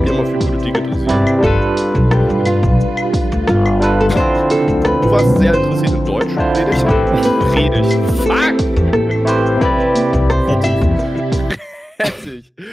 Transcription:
Already playing: tine electric piano C3 C4 E4 G4 D5, string machine C3 E4 G4
0.07 nylon-string guitar C5, shaker
0.26 shaker
0.41 kick, open hi-hat, shaker
0.60 shaker
0.75 cross-stick, shaker
0.92 kick, shaker
1.07 upright bass G1, tine electric piano C3 C4 E4 B4 D5, open hi-hat, shaker
1.27 claves, shaker
1.39 tine electric piano G3 D4 F4
1.43 upright bass G1, string machine G3 F4 B4, nylon-string guitar A4, tine electric piano A4 B4, kick, shaker
1.62 shaker
1.77 open hi-hat, shaker
1.95 upright bass B1, kick, shaker
2.11 nylon-string guitar G4, cross-stick, shaker
2.30 upright bass G2, shaker
2.45 nylon-string guitar F4, open hi-hat, claves, shaker
2.63 upright bass B1, kick, shaker
2.81 shaker
2.97 claves, shaker
3.13 kick, open hi-hat, shaker
3.32 upright bass D2, shaker
3.47 upright bass G1, nylon-string guitar F4, cross-stick, shaker
3.66 claves, shaker
3.80 tine electric piano G3 D4 F4 A4 B4, open hi-hat, shaker
4.00 nylon-string guitar A4, shaker
4.12 tine electric piano D3 D4 E4, string machine D3 F3 C4, kick
4.17 tine electric piano C4 F4, nylon-string guitar C5, shaker
4.35 shaker
4.50 nylon-string guitar A4, open hi-hat, shaker
4.68 upright bass D2, kick, shaker
4.85 nylon-string guitar B4, cross-stick, shaker
5.02 upright bass A1, shaker
5.19 open hi-hat, claves, shaker
5.36 upright bass G2, kick, shaker
5.54 nylon-string guitar C5, shaker
5.71 shaker
5.86 kick, open hi-hat, shaker
6.06 shaker
6.21 cross-stick, shaker
6.37 tine electric piano D3 D4 E4 F4 C5, kick, shaker
6.55 open hi-hat, shaker
6.72 upright bass C2, claves, shaker
6.84 tine electric piano A3 E4 G4, string machine A3 G4
6.89 upright bass A1, tine electric piano C4 B4, nylon-string guitar A4, kick, shaker
7.07 high bongo, low conga, shaker
7.23 nylon-string guitar B4, open hi-hat, high conga, shaker
7.40 upright bass C2, kick, low conga, shaker
7.57 cross-stick, high bongo, shaker
7.74 upright bass A2, shaker
7.91 open hi-hat, high bongo, claves, shaker
8.08 upright bass D2, kick, high conga, shaker
8.18 nylon-string guitar B4
8.26 nylon-string guitar A4, shaker
8.42 high bongo, claves, shaker
8.59 kick, open hi-hat, shaker
8.76 upright bass E2, high bongo, low conga, shaker
8.93 upright bass A1, nylon-string guitar A4, cross-stick, high conga, shaker
9.11 claves, shaker
9.25 tine electric piano A3 E4 G4 B4 C5, open hi-hat, high bongo, shaker
9.46 shaker
9.57 tine electric piano C3 C4, string machine C3 E4
9.61 tine electric piano E4 G4 D5, string machine G4, nylon-string guitar B4, kick, high bongo, shaker
9.79 low conga, shaker
9.95 open hi-hat, high conga, shaker
10.13 upright bass C2, kick, high bongo, low conga, shaker
10.30 nylon-string guitar C5, cross-stick, shaker
10.47 upright bass G1, high bongo, shaker
10.63 nylon-string guitar E5, open hi-hat, claves, shaker
10.81 upright bass E2, kick, high conga, shaker
10.99 high bongo, shaker
11.17 shaker
11.32 kick, open hi-hat, high bongo, shaker

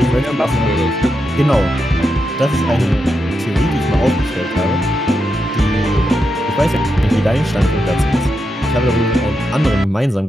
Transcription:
Already playing: picked electric bass C#2, lead electric guitar A4
0.00 distorted electric guitar A2 E3 A3 C#4 E4, snare, closed hi-hat
0.11 lead electric guitar C#5, kick
0.25 distorted electric guitar A2 E3 A3 C#4 E4, closed hi-hat
0.49 picked electric bass C#2, distorted electric guitar A2 E3 A3 C#4 E4, lead electric guitar A4, closed hi-hat
0.73 picked electric bass E2, distorted electric guitar A2 E3 A3 C#4, lead electric guitar A4
0.77 distorted electric guitar E4, closed hi-hat
0.99 picked electric bass C#2, distorted electric guitar A2 E3 A3 C#4 E4, closed hi-hat
1.04 snare
1.12 lead electric guitar C#5
1.25 picked electric bass E2, distorted electric guitar A2 E3 A3 C#4 E4, closed hi-hat
1.50 picked electric bass C2, distorted electric guitar C3 E3 G3 C4 E4, lead electric guitar E5, kick, closed hi-hat
1.74 distorted electric guitar C3 E3 G3 C4, lead electric guitar D5
1.78 distorted electric guitar E4, closed hi-hat
1.91 picked electric bass E2, kick
2.01 distorted electric guitar C3 E3 G3 C4 E4, lead electric guitar C5, snare, closed hi-hat
2.16 kick
2.27 distorted electric guitar C3 E3 G3 C4 E4, closed hi-hat
2.51 picked electric bass E2, distorted electric guitar C3 E3 G3 C4 E4, closed hi-hat
2.77 picked electric bass G2, distorted electric guitar C3 E3 G3 C4 E4, closed hi-hat
2.92 kick
3.02 picked electric bass E2, distorted electric guitar C3 E3 G3 C4 E4, closed hi-hat
3.07 snare
3.28 picked electric bass G2, distorted electric guitar C3 E3 G3 C4 E4, closed hi-hat
3.53 picked electric bass D2, distorted electric guitar D3 A3 D4 F4, clean electric guitar F3, lead electric guitar A4, kick, closed hi-hat
3.57 clean electric guitar E4
3.67 lead electric guitar G4
3.79 distorted electric guitar D3 A3 D4 F4, clean electric guitar F3 E4, closed hi-hat
3.94 picked electric bass F2, kick
4.04 distorted electric guitar D3 A3 D4 F4, clean electric guitar F3, lead electric guitar A4, snare, closed hi-hat
4.09 clean electric guitar E4
4.18 lead electric guitar C5, kick
4.30 distorted electric guitar D3 A3 D4 F4, clean electric guitar F3 E4, closed hi-hat
4.55 picked electric bass F2, distorted electric guitar D3 A3 D4 F4, clean electric guitar F3 E4, lead electric guitar A4, closed hi-hat
4.81 picked electric bass A1, distorted electric guitar D3 A3 D4 F4, clean electric guitar F3 E4, lead electric guitar A4, closed hi-hat
5.08 picked electric bass G2, distorted electric guitar D3 A3 D4 F4, clean electric guitar F3 E4, snare, closed hi-hat
5.21 lead electric guitar C5, snare
5.33 picked electric bass A1, distorted electric guitar D3 A3 D4 F4, clean electric guitar F3 E4, closed hi-hat
5.59 picked electric bass G1, distorted electric guitar G2 D3 G3 A#3 D4 G4, clean electric guitar A4, lead electric guitar D5, kick, closed hi-hat
5.84 distorted electric guitar G2 D3 G3 A#3 D4 G4, clean electric guitar A4, lead electric guitar C5, closed hi-hat
5.97 picked electric bass A#1, kick
6.10 distorted electric guitar G2 D3 G3 A#3 D4 G4, clean electric guitar A4, lead electric guitar A#4, snare, closed hi-hat
6.22 kick
6.35 distorted electric guitar G2 D3 G3 A#3 D4 G4, clean electric guitar A4, closed hi-hat
6.59 picked electric bass A#1, distorted electric guitar G2 D3 G3 A#3 D4, clean electric guitar A4, closed hi-hat
6.63 distorted electric guitar G4
6.84 picked electric bass F1, distorted electric guitar G2 D3 G3 A#3 D4 G4, clean electric guitar A4, closed hi-hat
6.98 kick
7.10 picked electric bass G1, distorted electric guitar G2 D3 G3 A#3 D4 G4, clean electric guitar A4, snare, closed hi-hat
7.35 picked electric bass A1, distorted electric guitar G2 D3 G3 A#3 D4 G4, clean electric guitar A4, closed hi-hat
7.60 picked electric bass A1, distorted electric guitar A2 E3 A3 C#4 E4, kick, closed hi-hat
7.64 lead electric guitar A4
7.76 lead electric guitar G4
7.86 distorted electric guitar A2 E3 A3 C#4 E4, closed hi-hat
7.99 picked electric bass C#2, kick
8.12 distorted electric guitar A2 E3 A3 C#4 E4, lead electric guitar A4, snare, closed hi-hat
8.25 lead electric guitar C#5, kick
8.37 distorted electric guitar A2 E3 A3 C#4 E4, closed hi-hat
8.62 picked electric bass C#2, distorted electric guitar A2 E3 A3 C#4 E4, lead electric guitar A4, closed hi-hat
8.87 picked electric bass E2, distorted electric guitar A2 E3 A3 C#4 E4, lead electric guitar A4, closed hi-hat
9.13 picked electric bass C#2, distorted electric guitar A2 E3 A3 C#4 E4, snare, closed hi-hat
9.28 lead electric guitar C#5
9.38 picked electric bass A#1, distorted electric guitar A2 E3 A3 C#4 E4, closed hi-hat
9.64 picked electric bass C2, distorted electric guitar C3 E3 G3 C4 E4, lead electric guitar E5, kick, closed hi-hat

